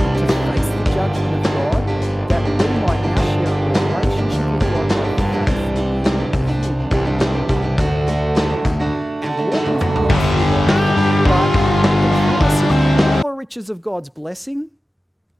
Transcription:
0.00 C2 E3 G3 D4 G4, closed hi-hat
0.15 G3 D4 G4
0.28 C3 E3 G3 D4 G4, snare, closed hi-hat
0.43 G3 D4 G4
0.56 G#1 E3 G3 D4 G4, kick, closed hi-hat
0.71 G3 D4 G4
0.86 G1 G2 D3 F3 A#3 D4 G4, kick, closed hi-hat
1.14 F3 A#3 D4 G4, closed hi-hat
1.43 G2 D3 F3 A#3 D4 G4, snare, closed hi-hat
1.59 F3 A#3 D4 G4
1.72 G1, muted steel-string acoustic guitar stroke, kick, closed hi-hat
1.87 F3 A#3 D4 G4
2.02 closed hi-hat
2.30 G1 F3 A#3 D4 G4, kick, closed hi-hat
2.45 F3 A#3 D4 G4
2.59 G2 D3 F3 A#3 D4 G4, snare, closed hi-hat
2.74 F3 A#3 D4 G4
2.88 G1 F3 A#3 D4 G4, kick, closed hi-hat
3.03 F3 A#3 D4 G4
3.17 G1 G2 D3 F3 A#3 D4 G4, kick, closed hi-hat
3.46 F3 A#3 D4 G4, closed hi-hat
3.74 G2 D3 F3 A#3 D4 G4, snare, closed hi-hat
3.89 F3 A#3 D4 G4
4.03 G1, muted steel-string acoustic guitar stroke, kick, closed hi-hat
4.17 F3 A#3 D4 G4
4.32 D2, closed hi-hat
4.60 G1 F3 A#3 D4 G4, kick, closed hi-hat
4.75 F3 A#3 D4 G4
4.89 G2 D3 F3 A#3 D4 G4, snare, closed hi-hat
5.04 F3 A#3 D4 G4
5.18 G2 F3 A#3 D4 G4, kick, closed hi-hat
5.33 F3 A#3 D4 G4
5.46 C2 C3 E3 G3 D4 G4, kick, closed hi-hat
5.76 E3 G3 D4 G4, closed hi-hat
6.04 C3 E3 G3 D4 G4, snare, closed hi-hat
6.19 G3 D4 G4
6.33 C2, muted steel-string acoustic guitar stroke, kick, closed hi-hat
6.47 G3 D4 G4
6.63 closed hi-hat
6.91 C2 E3 G3 D4 G4, kick, closed hi-hat
7.05 G3 D4 G4
7.19 C3 E3 G3 D4 G4, snare, closed hi-hat
7.33 G3 D4 G4
7.49 C2 E3 G3 D4 G4, kick, closed hi-hat
7.62 G3 D4 G4
7.78 D2 D3 A3 D4 F#4, kick, closed hi-hat
8.07 D3 A3 D4 F#4, closed hi-hat
8.35 D3 A3 D4 F#4, snare, closed hi-hat
8.50 A3 D4 F#4
8.65 D2, muted steel-string acoustic guitar stroke, kick, closed hi-hat
8.80 A3 D4 F#4
9.23 D3 A3 D4 F#4
9.37 A3 D4 F#4
9.52 D3 A3 D4 F#4, snare
9.65 A3 D4 F#4, high tom
9.80 D3 A3 D4 F#4, mid tom
9.96 A3 D4 F#4, floor tom
10.09 G1 G2 D3 G3, kick, crash
10.39 open hi-hat
10.67 G2 D3 G3 G4 G5, snare, open hi-hat
10.96 G2 D3 G3, open hi-hat
11.25 G1 G2 D3 G3 F4 F5, kick, open hi-hat
11.54 G1, kick, open hi-hat
11.83 G2 D3 G3 F4 F5, snare, open hi-hat
12.12 G2 D3 G3, open hi-hat
12.40 G1 G2 D3 G3 D4 D5, kick, open hi-hat
12.69 D2 C4 C5, open hi-hat
12.98 G2 D3 G3, snare, open hi-hat

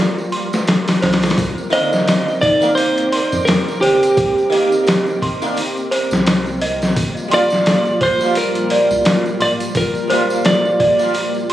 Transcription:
Already playing: G3 F4 A#4 C5 D5 C6
0.18 tambourine
0.32 C6, open hi-hat
0.53 snare, tambourine
0.67 snare, open hi-hat, tambourine
0.88 snare, open hi-hat, tambourine
1.02 C2 C5, snare, open hi-hat
1.13 snare, open hi-hat
1.23 snare, open hi-hat, tambourine
1.30 snare, open hi-hat
1.37 C2 C4 A#4 D6, kick, open hi-hat, tambourine
1.58 tambourine
1.70 D#3 A#3 C5 D#5, open hi-hat
1.75 D3
1.93 snare, tambourine
2.07 snare, open hi-hat, tambourine
2.28 tambourine
2.41 D#4 D5, kick, open hi-hat
2.61 D#3 A#3, tambourine
2.75 C5, open hi-hat, tambourine
2.97 closed hi-hat, tambourine
3.12 C6, open hi-hat
3.32 F2, tambourine
3.45 A#4, snare, open hi-hat, tambourine
3.68 tambourine
3.81 G1 G4 C5, open hi-hat
4.03 closed hi-hat, tambourine
4.17 C2, kick, open hi-hat, tambourine
4.38 tambourine
4.50 D#3 A#3 D#5, open hi-hat
4.72 tambourine
4.87 snare, open hi-hat, tambourine
5.06 tambourine
5.22 C6, kick, open hi-hat
5.42 D#3 A#3 D4, tambourine
5.57 open hi-hat, tambourine
5.77 tambourine
5.91 C5, open hi-hat
6.11 C2, snare, tambourine
6.27 snare, open hi-hat, tambourine
6.46 tambourine
6.62 D#5, open hi-hat
6.82 snare, tambourine
6.96 G1 G3 A#3 F4, kick, open hi-hat, tambourine
7.17 tambourine
7.28 G3 A#3 C6, open hi-hat
7.33 F4 D5
7.50 snare, tambourine
7.66 snare, open hi-hat, tambourine
7.85 tambourine
8.01 C5, kick, open hi-hat
8.19 G3 A#3, tambourine
8.24 F4
8.35 A#4, open hi-hat, tambourine
8.55 closed hi-hat, tambourine
8.70 D5, open hi-hat
8.91 C2, tambourine
9.05 snare, open hi-hat, tambourine
9.26 tambourine
9.40 D1 D5 C6, open hi-hat
9.60 closed hi-hat, tambourine
9.75 G1 A#4, kick, open hi-hat, tambourine
9.95 tambourine
10.08 G3 A#3 C5, open hi-hat
10.13 F4
10.30 tambourine
10.45 D5, snare, open hi-hat, tambourine
10.65 tambourine
10.80 D5, kick, open hi-hat
10.99 G3 A#3 F4, tambourine
11.14 open hi-hat, tambourine
11.35 tambourine

